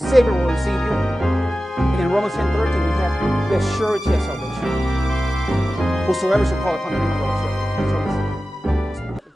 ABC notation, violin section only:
X:1
M:4/4
L:1/8
Q:1/4=104
K:Cm
V:1 name="Violin section"
b4 a4 | c'4 d'4 | d'4 c'4 | c'4 =b3 z |]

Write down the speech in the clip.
Savior will receive you. And in Romans 10 13, we have the surety of salvation. Whosoever shall call upon the name of the Lord shall be saved.